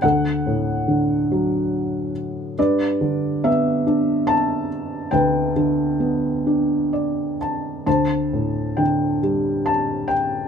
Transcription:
felt piano
0.02 D2 A4 F#5
0.47 A2
0.88 D3
1.31 F#3
2.58 G2 B4 D5
3.01 D3
3.44 B3 E5
3.87 D4
4.27 A5
5.11 D2 B4 G5
5.56 D3
6.00 B3
6.47 D4
6.93 D5
7.41 A5
7.87 D2 C5 A5
8.33 A2
8.77 D3 G5
9.23 G3
9.66 A5
10.08 G5

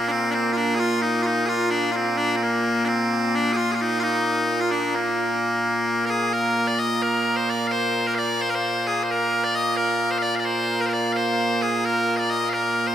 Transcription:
bagpipes
Already playing: A#2 A#3
0.08 C4 D4
0.31 C4 D4
0.53 F4
0.57 D4
0.75 G#4
0.80 F4
1.01 D#4
1.23 D#4 F4
1.46 F4 G#4
1.70 D4
1.92 F4
1.96 C4
2.17 D4
2.36 C4
2.43 A#3
2.85 C4 D4
3.35 D4
3.53 G#4
3.57 F4
3.72 F4 G#4
3.81 D#4
3.99 D#4 F4
4.61 F4
4.71 D4
4.95 A#3
6.06 A#4
6.10 G#4
6.33 A#4
6.67 D5
6.79 D#5
7.02 A#4
7.36 C5
7.50 D5
7.67 F5
7.71 C5
8.07 A#4
8.15 D5 F5
8.41 C5
8.50 A#4
8.55 C5
8.87 G#4
9.03 C5
9.10 A#4
9.44 D5
9.55 D#5
9.77 A#4
10.11 C5
10.18 F5
10.22 D5
10.36 F5
10.40 D5
10.45 C5
10.81 A#4
10.86 A#4 C5
10.93 D5
11.13 C5 F5
11.62 G#4
11.85 A#4
12.17 D5 D#5
12.30 D#5
12.49 F5
12.53 A#4
12.87 C5

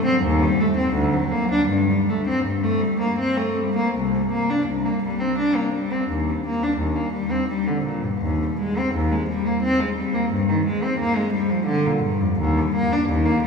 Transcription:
cello
0.05 C4
0.23 D#2
0.42 G3
0.60 A3
0.77 C4
0.93 D2
1.13 F#3
1.32 A#3
1.51 D4
1.68 G2
1.90 G3
2.09 A3
2.28 C4
2.45 G2
2.64 A3
2.82 G3
3.00 A#3
3.19 C4
3.37 A3
3.57 G3
3.76 A#3
3.96 C2
4.16 G3
4.32 A#3
4.50 D4
4.68 C2
4.85 A#3
5.03 G3
5.20 C4
5.38 D4
5.56 A#3
5.74 G3
5.92 C4
6.10 D#2
6.29 G3
6.47 A#3
6.63 D4
6.79 D#2
6.96 A#3
7.13 G3
7.30 C4
7.49 G3
7.67 D3
7.84 A#2
8.03 G2
8.22 D#2
8.43 G3
8.60 G#3
8.78 C4
8.95 D#2
9.12 G#3
9.29 G3
9.47 A#3
9.63 C4
9.80 G#3
9.96 G3
10.14 A#3
10.31 G2
10.49 D#3
10.66 G#3
10.83 C4
11.00 A#3
11.16 G#3
11.33 G3
11.50 F3
11.66 D3
11.86 A#2
12.03 G2
12.20 F2
12.39 D#2
12.58 G3
12.76 A#3
12.93 D4
13.09 D#2
13.26 A#3
13.43 G3

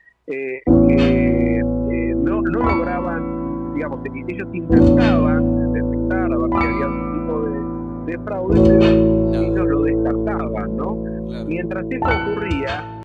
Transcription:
grand piano
0.67 A1 B3 C#4 E4
0.73 C#5
2.61 B5 C#6
2.67 E6 C#7
4.70 A1 B3
4.75 D4 E4
4.79 C#5
6.52 B5 D6
6.57 E6 C#7
8.49 A1 A3
8.54 E4 F#4 C#5
12.02 A5 E6
12.08 F#6 C#7

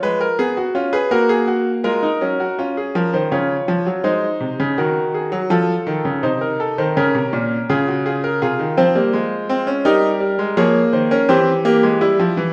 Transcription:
grand piano
Already playing: F4
0.03 G#3 B4
0.21 A#4
0.39 B3 G#4
0.57 F#4
0.75 C#4 F4
0.93 G#4 B4
1.11 A#3 F#4 A#4
1.29 G#4
1.48 F#4
1.84 G#3 F4 A#4
2.03 D#4
2.21 F#3 C#4
2.40 F#4
2.59 C#4 F4
2.77 G#4
2.95 F3 A#4
3.14 D#3 C5
3.32 C#3 F4 C#5
3.68 F3
3.86 F#3
4.04 G#3 D#4 C5
4.41 C3
4.60 C#3
4.78 D#3 F#4 A#4
5.14 G#4
5.32 F#3
5.50 F3 F4 A4
5.87 D#3
6.05 C#3
6.23 C3 D#4 C5
6.41 A#4
6.60 A4
6.78 D#3 C5
6.97 C#3 C#4 A#4
7.15 C3
7.33 A#2
7.70 C#3 F4 G#4
7.88 F#4
8.06 F4 G#4
8.24 A#4
8.42 C3 F4 G#4
8.59 D#3
8.77 F3 C4 C5
8.95 G3 A#3
9.13 G#3
9.49 C4
9.67 C#4
9.85 G3 D#4 G4 A#4
10.20 G3
10.39 G#3
10.57 F3 A#3 G#4 C#5
10.93 D#3 C5
11.11 C#4 A#4
11.29 E3 C4 G4 C5
11.65 A#3 G4
11.83 G#3
12.01 G3 E4
12.19 F3
12.37 E3

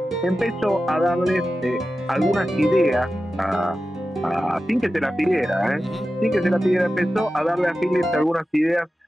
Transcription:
nylon-string guitar
0.11 C3 A#4
0.29 F3
0.39 G#4
0.50 C4
0.69 F4
0.88 C4
1.08 F3
1.26 C4 D#5
1.44 F3
1.62 C4
1.80 C3 D5
1.98 C4
2.15 G3
2.21 F5
2.33 G4 D#5
2.48 D5
2.52 D#4
2.62 C5
2.72 C4
2.92 F2 G#4
3.11 G#3
3.33 G#3 D4
3.51 G2 G#4
3.74 D3
3.95 C4
4.15 D3 G4
4.38 D4
4.58 D3
4.80 G2
5.02 B3
5.23 B3 D4
5.43 C3 D#5
5.63 G3
5.84 C4
6.04 C5
6.24 D#4
6.32 D5
6.43 G3
6.61 D#4 D#5
6.79 C4
6.98 G3
7.17 D#3 G5
7.37 C4
7.57 D#4
7.75 C5
7.93 D#4
8.03 F5
8.12 C4

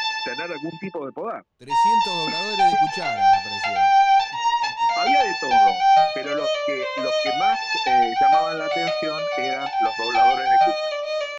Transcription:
violin
Already playing: A5
1.70 A#5
2.01 A5
2.59 G5
2.89 A5
3.05 F5
3.18 G5
3.33 A5
3.64 F5
3.76 G5
4.20 A5
4.35 A#5
4.63 A5
4.78 A#5
4.91 F5
5.06 G5
5.20 A5
5.51 G5
5.67 F#5
5.80 G5
5.97 D#5
6.26 D5
6.40 D#5
6.54 D5
6.82 C5
6.98 D#5
7.26 F#5
7.41 G5
7.54 A5
7.86 G5
8.02 F#5
8.16 G5
8.33 D#5
8.59 D5
8.71 F#5
8.87 D#5
9.18 D5
9.32 F#5
9.61 F#5
9.66 A5
9.73 G5
9.85 A5
10.15 G5
10.30 F#5
10.46 G5
10.61 D#5
10.91 D5
11.05 D#5
11.21 D5

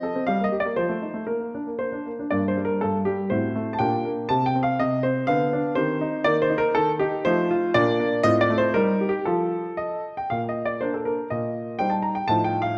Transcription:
grand piano
Already playing: D#5
0.03 A4
0.15 C4
0.27 G3 F5
0.40 A#3 D#5
0.52 G4
0.60 D5
0.65 A#3
0.76 F3 C5
0.89 A3
1.02 D#4
1.14 A3
1.27 A#3 A#4
1.40 A#3
1.55 D4
1.67 A#3
1.79 A#3 C5
1.92 D4
2.06 A#3
2.19 D4
2.31 G2 A#3 D4 D5
2.48 C5
2.57 G3
2.65 A#4
2.81 G2 A4
3.05 G3 G4
3.30 A2 C4 F#4 C5
3.56 A3
3.73 A5
3.79 A#2 D4 G4 G5
4.05 A#3
4.29 C3 C4 G4 A5
4.46 G5
4.55 C4
4.63 F5
4.79 C3 D#5
5.03 C4 C5
5.27 D3 B3 B4 F5
5.53 D4
5.75 D#3 C4 G4 C5
6.01 D#4
6.24 D#3 A#3 D#4 D5
6.42 C5
6.50 D#4
6.58 A#4
6.75 D#3 A4
6.99 D#4 G4
7.25 F3 A3 D#4 C5
7.51 F4
7.74 A#2 A#3 D4 D5
8.00 A#3
8.23 A2 C4 F4 D#5
8.41 D5
8.50 A3
8.58 C5
8.74 G3 D#4 G4 A#4
9.01 G4
9.09 G4
9.25 F3 F4 A4
9.77 D#5
10.17 G5
10.30 A#2 F5
10.49 D#5
10.65 D5
10.81 A#3 D4 A#4 C5
10.94 A4
11.05 A#4
11.30 A#2 D#5
11.79 G3 D#4 C5 G5
11.90 A5
12.02 A#5
12.15 G5
12.28 A2 F3 D#4 C5 A5
12.44 G5
12.62 F5

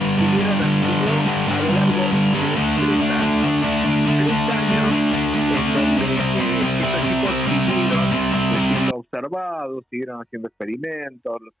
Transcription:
distorted electric guitar
Already playing: G2 D3
0.00 G3
0.17 G2 D3 G3
0.37 G2 D3 G3
0.60 G2 D3 G3
0.82 G2 D3 G3
1.04 G2 D3 G3
1.25 G2 D3 G3
1.47 G2 D3 G3
1.68 G2 D3 G3
1.89 G2 D3 G3
2.11 G2 D3 G3
2.33 G2 D3 G3
2.55 D3 A3 D4
2.77 D3 A3 D4
2.99 D3 A3 D4
3.19 D3 A3 D4
3.42 D3 A3 D4
3.63 D3 A3 D4
3.84 D3 A3 D4
4.06 D3 A3 D4
4.27 D3 A3 D4
4.48 D3 A3 D4
4.69 D3 A3 D4
4.90 D3 A3 D4
5.12 D3 A3 D4
5.33 D3 A3 D4
5.54 D3 A3 D4
5.75 D3 A3 D4
5.97 C3 G3 C4
6.18 C3 G3 C4
6.39 C3 G3 C4
6.61 C3 G3 C4
6.81 C3 G3 C4
7.03 C3 G3 C4
7.26 C3 G3 C4
7.46 C3 G3 C4
7.68 C3 G3 C4
7.89 C3 G3 C4
8.12 C3 G3 C4
8.32 C3 G3 C4
8.53 C3 G3 C4
8.74 C3 G3 C4

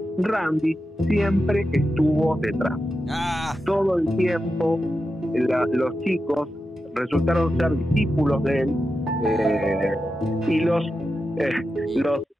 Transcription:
felt piano
Already playing: A2 E3 C#4 E4 G#4
0.99 E2
1.37 B2
1.76 D3
2.15 A3
2.53 B3
4.06 A2
4.45 E3
4.83 C#4
5.22 E4
5.60 G#4
7.14 E2
7.53 B2
7.91 D3
8.29 A3
8.68 B3
9.07 A5
9.25 G#5
9.45 E5
9.63 C#5
9.83 B4
10.21 A2
10.61 E3
11.00 C#4
11.39 E4
11.75 G#4

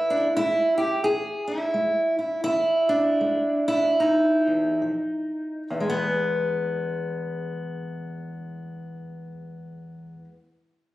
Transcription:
steel-string acoustic guitar
Already playing: E2 E4
0.10 D4
0.37 G#3 E4
0.78 G4
1.04 E2 G#4
1.48 E4
1.74 G#3
2.19 E4
2.44 E2 E4
2.89 D4
3.21 G#3
3.68 E4
4.00 D#4
4.47 E2
4.82 F3
5.70 E2
5.80 G#3
5.90 B3

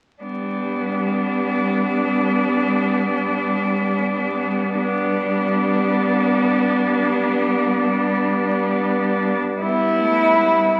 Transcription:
cello
0.22 G2 G3 B3 D4
4.79 G2 G3 B3 D4
9.59 G2 G3 B3 E4
10.01 A3
10.41 G3

